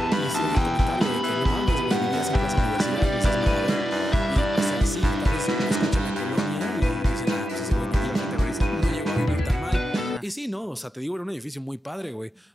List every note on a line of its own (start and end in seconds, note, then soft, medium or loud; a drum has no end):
0.00 0.24 E3 medium
0.00 0.55 E3 medium
0.00 0.24 B3 soft
0.00 0.33 B3 medium
0.00 2.30 E4 medium
0.00 0.11 G4 medium
0.00 0.58 G4 soft
0.00 2.31 G4 medium
0.00 0.22 B4 medium
0.00 1.67 B4 medium
0.00 2.32 E5 medium
0.00 0.13 A5 loud
0.11 0.30 G2 loud
0.11 1.00 G4 medium
0.11 0.35 B5 loud
0.11 snare loud
0.11 closed hi-hat medium
0.23 0.55 E3 medium
0.23 0.57 B3 medium
0.23 0.56 B4 medium
0.34 0.52 D2 loud
0.34 0.78 B3 medium
0.34 0.57 A5 loud
0.34 open hi-hat medium
0.55 0.74 E2 loud
0.55 2.59 E3 medium
0.55 2.03 E3 medium
0.55 1.01 B3 medium
0.55 1.02 G4 medium
0.55 1.03 B4 medium
0.55 0.97 G5 loud
0.55 kick loud
0.55 closed hi-hat medium
0.78 0.97 E2 loud
0.78 1.22 B3 medium
0.78 kick loud
0.78 closed hi-hat medium
1.00 1.19 E2 loud
1.00 1.35 B3 medium
1.00 1.45 G4 medium
1.00 1.34 G4 medium
1.00 1.32 B4 medium
1.00 1.93 B5 loud
1.00 snare loud
1.00 closed hi-hat medium
1.22 1.41 E3 loud
1.22 2.12 B3 medium
1.22 closed hi-hat medium
1.33 1.58 B3 soft
1.33 1.57 G4 medium
1.33 1.56 B4 medium
1.45 1.63 E2 loud
1.45 1.89 G4 medium
1.45 kick medium
1.45 closed hi-hat medium
1.57 2.03 B3 soft
1.57 2.35 G4 medium
1.57 2.02 B4 medium
1.67 1.86 E2 medium
1.67 3.45 B4 medium
1.67 kick medium
1.67 closed hi-hat medium
1.90 2.08 G2 medium
1.90 2.78 G4 medium
1.90 2.34 F#5 medium
1.90 snare medium
1.90 closed hi-hat loud
2.02 2.36 E3 medium
2.02 2.34 B3 medium
2.02 2.35 B4 medium
2.12 2.31 F#2 medium
2.12 2.56 B3 medium
2.12 open hi-hat medium
2.33 2.53 G2 loud
2.33 4.12 G3 medium
2.33 2.78 G3 medium
2.33 2.80 D4 medium
2.33 2.81 E4 medium
2.33 5.87 G4 medium
2.33 5.88 B4 medium
2.33 2.81 B4 medium
2.33 5.89 E5 medium
2.33 2.81 G5 loud
2.33 kick loud
2.33 closed hi-hat medium
2.56 2.75 G2 loud
2.56 3.01 D4 medium
2.56 kick loud
2.56 closed hi-hat medium
2.79 3.04 G2 loud
2.79 3.12 G3 medium
2.79 3.13 D4 medium
2.79 3.22 E4 medium
2.79 3.13 E4 medium
2.79 3.11 B4 medium
2.79 3.25 D5 medium
2.79 snare loud
2.79 closed hi-hat medium
3.02 3.20 G3 loud
3.02 3.90 D4 medium
3.02 kick medium
3.02 closed hi-hat medium
3.12 3.36 D4 soft
3.12 3.35 E4 soft
3.12 3.33 B4 medium
3.23 3.42 G2 loud
3.23 3.68 E4 medium
3.23 4.12 D5 medium
3.23 kick medium
3.23 closed hi-hat medium
3.34 3.80 D4 soft
3.34 3.80 E4 soft
3.34 3.79 B4 soft
3.46 3.64 G2 loud
3.46 5.25 B4 medium
3.46 kick loud
3.46 closed hi-hat medium
3.68 3.87 B2 loud
3.68 4.57 E4 medium
3.68 snare loud
3.68 closed hi-hat medium
3.80 4.11 G3 medium
3.80 4.12 D4 medium
3.80 4.13 E4 medium
3.80 4.13 B4 medium
3.90 4.09 F#2 medium
3.90 4.34 D4 medium
3.90 open hi-hat medium
4.12 4.31 G2 loud
4.12 5.92 G3 medium
4.12 4.56 G3 medium
4.12 4.58 D4 medium
4.12 4.58 E4 medium
4.12 4.60 B4 medium
4.12 4.33 E5 loud
4.12 kick loud
4.12 closed hi-hat medium
4.35 4.54 G2 loud
4.35 4.80 D4 medium
4.35 4.78 D5 medium
4.35 kick loud
4.35 closed hi-hat medium
4.57 4.76 G2 loud
4.57 4.91 G3 medium
4.57 4.91 D4 medium
4.57 5.02 E4 medium
4.57 4.92 E4 medium
4.57 4.90 B4 medium
4.57 snare loud
4.57 closed hi-hat medium
4.80 5.70 D4 medium
4.80 kick medium
4.80 closed hi-hat medium
4.92 5.15 D4 soft
4.92 5.14 E4 soft
4.92 5.12 B4 medium
5.02 5.21 G2 loud
5.02 5.47 E4 medium
5.02 kick medium
5.02 closed hi-hat medium
5.13 5.58 D4 soft
5.13 5.58 E4 soft
5.13 5.57 B4 medium
5.25 5.43 G2 loud
5.25 6.81 B4 medium
5.25 kick medium
5.25 closed hi-hat medium
5.47 5.66 B2 medium
5.47 6.14 E4 medium
5.47 snare medium
5.57 5.92 G3 medium
5.57 5.92 D4 medium
5.57 5.92 E4 medium
5.57 5.91 B4 medium
5.57 snare medium
5.70 5.88 F#2 medium
5.70 6.18 D4 medium
5.70 snare medium
5.82 snare medium
5.93 6.11 G2 medium
5.93 7.69 G3 medium
5.93 kick loud
5.93 crash medium
6.15 6.33 G2 medium
6.15 6.58 E4 medium
6.15 closed hi-hat medium
6.37 6.55 G2 medium
6.37 8.14 D4 medium
6.37 snare loud
6.37 closed hi-hat medium
6.59 6.78 F#2 medium
6.59 7.03 E4 medium
6.59 closed hi-hat medium
6.81 7.00 G2 medium
6.81 7.25 B4 medium
6.81 kick medium
6.81 closed hi-hat medium
7.04 7.22 G2 medium
7.04 7.47 E4 medium
7.04 kick medium
7.04 closed hi-hat medium
7.25 7.45 G2 medium
7.25 8.59 B4 medium
7.25 snare medium
7.25 closed hi-hat medium
7.48 7.67 F#2 medium
7.48 7.92 E4 medium
7.48 open hi-hat medium
7.71 7.89 G2 medium
7.71 9.50 G3 medium
7.71 kick loud
7.71 closed hi-hat medium
7.93 8.12 G2 loud
7.93 8.36 E4 medium
7.93 kick medium
7.93 closed hi-hat medium
8.15 8.34 G2 loud
8.15 9.27 D4 medium
8.15 snare loud
8.15 closed hi-hat medium
8.37 8.57 F#2 medium
8.37 8.81 E4 medium
8.37 kick medium
8.37 closed hi-hat medium
8.60 8.79 G2 medium
8.60 9.05 B4 medium
8.60 kick medium
8.60 closed hi-hat medium
8.82 9.01 G2 medium
8.82 9.27 E4 medium
8.82 kick medium
8.82 closed hi-hat medium
9.05 9.24 G2 loud
9.05 9.50 B4 medium
9.05 snare soft
9.16 high tom medium
9.27 9.46 A2 medium
9.27 9.38 D4 medium
9.27 mid tom medium
9.38 9.54 E4 soft
9.38 floor tom medium
9.49 10.17 B2 medium
9.49 9.68 B2 medium
9.49 10.17 F#4 medium
9.49 kick medium
9.49 closed hi-hat medium
9.72 9.91 B2 medium
9.72 10.16 D4 soft
9.72 9.95 B4 medium
9.72 kick medium
9.72 closed hi-hat medium
9.94 10.13 B2 medium
9.94 10.17 B3 medium
9.94 snare medium
9.94 closed hi-hat medium
9.98 10.17 A4 medium